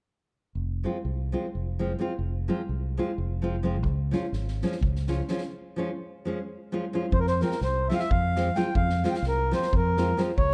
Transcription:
0.55 F1
0.84 F3 G#3 C4 F4
1.05 C2
1.32 F3 G#3 C4 F4
1.55 F1
1.79 F3 G#3 C4 F4
1.99 F3 G#3 C4 F4
2.19 F1
2.48 F3 G#3 C4 F4
2.69 C2
2.97 F3 G#3 C4 F4
3.18 F1
3.42 F3 G#3 C4 F4
3.63 F3 G#3 C4 F4
3.83 C#2, kick
4.11 F3 G#3 C#4 F4, snare
4.33 G#1, snare
4.48 snare
4.62 F3 G#3 C#4 F4, snare
4.72 snare
4.81 C#2, kick
4.96 snare
5.07 F3 G#3 C#4 F4, snare
5.28 F3 G#3 C#4 F4, snare
5.38 snare
5.76 F3 G#3 C#4 F4
6.25 F3 G#3 C#4 F4
6.72 F3 G#3 C#4 F4
6.93 F3 G#3 C#4 F4
7.12 F2 C5, kick
7.20 A#4
7.27 C5, snare
7.41 F3 G#3 C4 F4 A#4, snare
7.51 snare
7.61 C2 C5, snare
7.89 F3 G#3 C4 F4 E5, snare
7.95 F5
7.99 E5, snare
8.10 F2 F5, kick
8.36 F3 G#3 C4 F4, snare
8.55 F3 G#3 C4 F4 G5, snare
8.75 F2 F5, kick
8.90 snare
9.04 F3 G#3 C4 F4 F5, snare
9.11 G5, snare
9.17 F5
9.22 C2, snare
9.28 A#4
9.51 F3 G#3 C4 F4 C5, snare
9.62 snare
9.73 F2 A#4, kick
9.97 F3 G#3 C4 F4, snare
10.17 F3 G#3 C4 F4, snare
10.38 C#2 C#5, kick

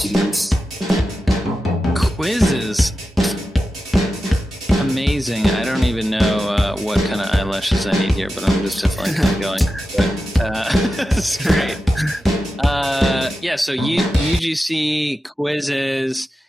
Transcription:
0.05 closed hi-hat
0.14 snare, closed hi-hat
0.33 closed hi-hat
0.51 kick, closed hi-hat
0.71 closed hi-hat
0.81 snare
0.89 snare, closed hi-hat
0.99 kick
1.09 closed hi-hat
1.28 kick, snare
1.46 high tom
1.65 mid tom
1.84 floor tom
2.03 kick, closed hi-hat
2.22 closed hi-hat
2.31 closed hi-hat
2.41 kick, snare, closed hi-hat
2.61 closed hi-hat
2.79 kick, closed hi-hat
2.98 closed hi-hat
3.17 kick, snare, closed hi-hat
3.37 closed hi-hat
3.56 kick, closed hi-hat
3.75 closed hi-hat
3.85 closed hi-hat
3.94 kick, snare
4.13 closed hi-hat
4.23 snare, closed hi-hat
4.31 kick, closed hi-hat
4.51 closed hi-hat
4.61 closed hi-hat
4.69 kick, snare, closed hi-hat
4.89 closed hi-hat
5.07 kick, closed hi-hat
5.26 closed hi-hat
5.35 closed hi-hat
5.44 kick, snare, closed hi-hat
5.63 closed hi-hat
5.74 snare
5.82 kick, closed hi-hat
6.01 closed hi-hat
6.20 kick, snare, closed hi-hat
6.39 closed hi-hat
6.58 kick, closed hi-hat
6.77 closed hi-hat
6.87 closed hi-hat
6.95 kick, snare, closed hi-hat
7.14 closed hi-hat
7.23 closed hi-hat
7.33 kick, closed hi-hat
7.52 closed hi-hat
7.62 closed hi-hat
7.71 kick, snare
7.92 snare
8.10 kick, closed hi-hat
8.29 closed hi-hat
8.38 closed hi-hat
8.47 kick, snare, closed hi-hat
8.66 closed hi-hat
8.85 kick, closed hi-hat
9.05 closed hi-hat
9.23 kick, snare, closed hi-hat
9.42 closed hi-hat
9.61 kick, closed hi-hat
9.78 closed hi-hat
9.89 closed hi-hat
9.98 kick, snare
10.17 closed hi-hat
10.26 closed hi-hat
10.34 kick, closed hi-hat
10.54 closed hi-hat
10.64 closed hi-hat
10.74 kick, snare, closed hi-hat
10.93 closed hi-hat
11.11 kick, closed hi-hat
11.30 closed hi-hat
11.39 closed hi-hat
11.49 kick, snare, closed hi-hat
11.68 closed hi-hat
11.87 kick, closed hi-hat
12.07 closed hi-hat
12.25 kick, snare, closed hi-hat
12.45 closed hi-hat
12.63 kick, closed hi-hat
12.83 closed hi-hat
12.92 closed hi-hat
13.01 kick, snare, closed hi-hat
13.21 closed hi-hat
13.30 closed hi-hat
13.78 high tom
13.97 snare
14.14 kick, crash
14.24 closed hi-hat
14.33 kick, closed hi-hat

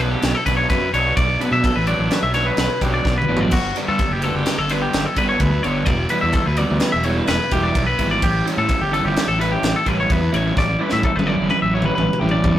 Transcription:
Already playing: B1
0.00 B2 F#3 B3 D4 B4
0.11 G4
0.22 B1, snare, ride
0.35 A4
0.46 B1 B2 F#3 B3 D4 B4, kick, snare, ride
0.57 C#5
0.70 F#2 B4, kick, snare, ride
0.93 B1 B2 F#3 B3 D4 C#5, ride
1.17 B1 D5, kick, ride
1.40 B2 F#3 B3 D4 B4, ride
1.51 B2 E5
1.64 A4, kick, ride
1.75 A1 B4
1.87 B2 F#3 B3 D4 D5, ride
1.98 A1
2.11 B4, snare, ride
2.23 B1 E5
2.34 B2 F#3 B3 D4 C#5, snare, ride
2.46 B4
2.57 B1 B4, snare, ride
2.81 B1 B2 F#3 B3 D4 G4, kick, ride
2.94 D5
3.05 B1, kick, snare
3.18 B4
3.22 mid tom
3.29 A1 B2 F#3 B3 D4
3.37 floor tom
3.41 D5
3.51 G1 F#4, kick, crash, splash
3.76 D3 G3 B3 D4, snare, ride
3.88 G2 A4
3.99 kick, snare, ride
4.11 F#1 G4
4.22 D3 G3 B3 D4 A4, ride
4.34 F#1 G4
4.46 snare, ride
4.58 G1 A4
4.69 D3 G3 B3 D4 B4, snare, ride
4.82 G4
4.93 G1, snare, ride
5.06 A4
5.16 G1 D3 G3 B3 D4 B4, kick, ride
5.29 C#5
5.40 D2 B4, kick, ride
5.63 G1 D3 G3 B3 D4 C#5, ride
5.86 E1 D5, kick, ride
6.09 E3 G3 B3 E4 B4, ride
6.21 E2 E5
6.33 A4, kick, snare, ride
6.46 D2 B4
6.57 E3 G3 B3 E4 D5, ride
6.70 D2
6.80 B4, snare, ride
6.92 E1 E5
7.03 E3 G3 B3 E4 C#5, ride
7.18 B4
7.27 E1 B4, snare, ride
7.51 E1 E3 G3 B3 E4 G4, kick, ride
7.63 D5
7.75 B1, kick, ride
7.87 B4
7.99 G#1 E3 G3 B3 E4, kick, ride
8.11 D5
8.22 A1 G4, kick, ride
8.45 E3 G3 C#4 E4, snare, ride
8.57 A2 A4
8.69 kick, snare, ride
8.81 G1 G4
8.92 E3 G3 C#4 E4 A4, ride
9.05 G1 G4
9.16 snare, ride
9.27 A1 A4
9.39 E3 G3 C#4 E4 B4, snare, ride
9.52 G4
9.63 A1, snare, ride
9.76 A4
9.86 A1 E3 G3 C#4 E4 B4, kick, ride
10.00 C#5
10.10 E2 B4, kick, ride
10.32 A1 E3 G3 C#4 E4 C#5, ride
10.57 A1 D5, kick, snare
10.80 E3 G3 C#4 E4 B4
10.90 A2 E5, snare
11.03 A4, kick
11.16 G1 B4, high tom
11.27 E3 G3 C#4 E4 D5
11.40 G1
11.50 B4, high tom
11.62 A1 E5
11.74 E3 G3 C#4 E4 C#5
11.82 B4, mid tom
11.95 A1 B4, mid tom
12.13 mid tom
12.20 A1 E3 G3 C#4 E4 G4
12.29 D5, mid tom
12.44 E2, kick, floor tom

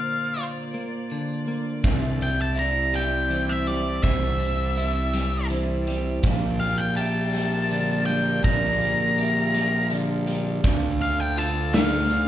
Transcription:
Already playing: A#2 D3 A#3 F4 C5 D5 F5
0.38 F4
0.74 A#3
1.11 D3
1.48 A#3
1.84 C2 C3 C4 G4 E5, kick, closed hi-hat
2.21 G5, closed hi-hat
2.42 A5
2.56 E4 D5 A#5, closed hi-hat
2.93 G3 G5, closed hi-hat
3.30 E3 C5, closed hi-hat
3.49 E5
3.66 G3 D5, closed hi-hat
4.03 C2 C3 C5 E5, kick, closed hi-hat
4.40 closed hi-hat
4.77 E4 E5, closed hi-hat
5.14 G3, closed hi-hat
5.50 E3 C5, closed hi-hat
5.87 G3, closed hi-hat
6.23 A#1 A#2 A#3 A#4 D5 F5 G5, kick, closed hi-hat
6.60 F5, closed hi-hat
6.78 G5
6.97 G4 E5 A5, closed hi-hat
7.33 G3, closed hi-hat
7.70 D3 D5, closed hi-hat
8.06 G3 G5, closed hi-hat
8.43 A#1 A#2 F4 A#5, kick, closed hi-hat
8.81 closed hi-hat
9.18 G4 E5, closed hi-hat
9.54 G3, closed hi-hat
9.90 D3 D5, closed hi-hat
10.27 G3, closed hi-hat
10.62 D2 D3 D4 A4 F5, kick, closed hi-hat
11.01 F5, closed hi-hat
11.20 G5
11.37 F4 A5 E6, closed hi-hat
11.74 A3 F5, snare, closed hi-hat
12.10 D3 D5, closed hi-hat

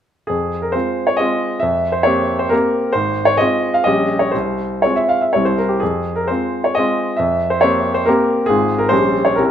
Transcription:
0.27 F2 G#4
0.62 A#4
0.72 G#3 C4 F4 C5
1.07 C#5
1.17 G#3 C4 F4 D#5
1.60 F2 E5
1.92 C5
2.03 A#3 C4 G4 C#5
2.39 C5
2.49 A#3 C4 G4 A#4
2.93 G#1 C5
3.25 C#5
3.37 G#3 C4 F4 D#5
3.74 F5
3.84 A#1 G3 C#4 G4 D#5
4.19 C#5
4.31 C2 C5
4.82 G#3 C4 F4 C#5
4.96 E5
5.09 F5
5.21 E5
5.33 C2 G3 C4 E4 C#5
5.45 C5
5.58 A#4
5.69 G4
5.80 F2 G#4
6.16 A#4
6.28 G#3 C4 F4 C5
6.64 C#5
6.75 G#3 C4 F4 D#5
7.17 F2 E5
7.50 C5
7.61 A#3 C4 G4 C#5
7.94 C5
8.06 A#3 C4 G4 A#4
8.46 G#1 G#3 C4 F4 G#4
8.78 A#4
8.89 A#1 G3 C#4 G4 C5
9.25 C#5
9.35 C2 G3 C4 E4 A#4

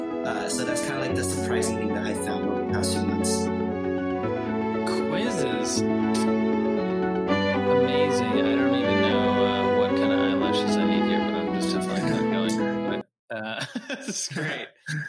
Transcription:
Already playing: B3 E4 G#4 B4 E5
0.10 E4 G#4 B4
0.24 G#3 E5
0.38 E4 G#4 B4
0.52 B3 D4 E4 D5
0.68 E4 B4
0.83 G#3
0.96 E4 B4
1.09 F#2 C#4 F#4 C#5 F#5
1.23 F#4 C#5
1.36 A3 C#4 A4 F#5
1.50 F#4
1.63 A4 C#5
1.77 F#4
1.90 C#4 F#4
2.03 F#4 A4
2.15 B3 G#4 B4 C#5
2.30 F#4
2.42 C#4 F#5
2.55 F#4 F#5
2.68 F#2 A3 F#4 A4
2.82 C#4 C#5
2.94 F#4 A4 F#5
3.08 C#4 F#4
3.20 C#5
3.34 F#4
3.46 C#4 F#4
3.58 F#4 A4
3.71 C#4 G#4 C#5
3.84 F#4
3.96 C#4 F#4 F#5
4.10 F#4 F#5
4.22 A2 B3 E4 A4 B4 E5
4.36 F#4 E5
4.47 A3 E4 A4 F#5
4.61 F#4 A4
4.73 F#4 C#5 E5
4.88 F#4
4.99 C#4 E4 A4
5.13 F#4 C#5
5.24 B3 E4 B4 C#5
5.38 F#4 A4
5.52 E4 F#5
5.64 F#4 F#5
5.76 A2 A3 F#4 A4
5.89 E4 E5
6.01 C#4 E4 F#5
6.15 F#4 A4
6.26 F#4 C#5 E5
6.40 F#4
6.52 E4 G#4 A4
6.64 F#4 C#5
6.77 F#3 F#4 A4 C#5
6.90 F#4 A4
7.02 E4 F#5
7.15 F#4 F#5
7.28 G2 B3 D4 G4 B4 D5
7.41 B4 D5
7.54 B3 G4 B4 G5
7.66 G4 B4
7.80 G4 D5
7.94 B4
8.06 G4
8.20 B4
8.32 C#4 G4 A4 C#5
8.46 G4 B4
8.58 G4 G5
8.72 B4 G5
8.84 G2 D4 G4 D5
8.98 G4 D5
9.10 B3 B4 G5
9.24 G4 B4
9.37 G4 B4 D5
9.50 B4
9.64 G4
9.76 B4
9.89 C#4 G4 C#5
10.03 G4 B4
10.16 G4 G5
10.29 B4 G5
10.40 G#2 B3 E4 G#4 B4
10.54 B4
10.65 G#3 E4 G#4 E5
10.81 E4 B4
10.94 E4 F#4 B4
11.08 B4
11.20 E4
11.34 G#4 B4
11.47 F#3 E4 F#4
11.61 E4 B4
11.75 E4 E5
11.89 B4 E5
12.02 B2 A3 E4 A4
12.17 E4 B4
12.31 B3 E5
12.45 E4 B4
12.59 G#3 E4 G#4 B4
12.73 B4
12.87 E4 F#4

